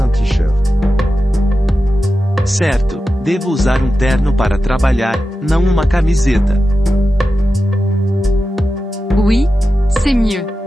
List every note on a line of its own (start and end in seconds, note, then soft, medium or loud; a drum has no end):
0.00 0.27 G1 medium
0.00 5.82 G3 medium
0.00 5.83 G4 medium
0.00 5.83 A#4 medium
0.00 5.83 F5 medium
0.31 0.80 G1 medium
0.31 kick loud
0.65 shaker soft
0.82 2.00 G1 medium
0.82 low conga medium
0.99 kick loud
0.99 cross-stick medium
1.34 low conga medium
1.34 shaker soft
1.69 kick loud
2.03 2.69 G2 medium
2.03 shaker medium
2.38 kick loud
2.38 cross-stick medium
2.72 2.88 F1 loud
2.72 shaker soft
3.07 kick loud
3.41 shaker soft
3.59 4.41 G1 medium
3.59 low conga medium
3.76 kick loud
3.76 cross-stick medium
4.10 low conga medium
4.10 shaker medium
4.45 4.75 D1 medium
4.45 kick loud
4.79 4.95 A#1 medium
4.79 shaker medium
5.14 kick loud
5.14 cross-stick medium
5.48 5.79 G1 medium
5.48 shaker medium
5.83 6.32 G1 loud
5.83 10.66 G3 medium
5.83 kick loud
6.17 shaker medium
6.27 10.66 G4 medium
6.35 7.52 G1 medium
6.35 low conga medium
6.86 low conga medium
6.86 shaker medium
7.20 10.66 F5 medium
7.20 kick loud
7.20 cross-stick medium
7.54 8.21 G2 medium
7.54 10.66 D5 medium
7.54 shaker medium
8.24 8.40 F1 loud
8.24 shaker medium
8.58 kick loud
8.93 shaker medium
9.10 9.93 G1 medium
9.10 low conga medium
9.61 shaker medium
9.96 10.27 D1 medium
9.96 kick loud
9.96 cross-stick medium
10.31 shaker medium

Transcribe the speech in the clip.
un t-shirt. Certo, devo usar um terno para trabalhar, não uma camiseta. Oui, c'est mieux.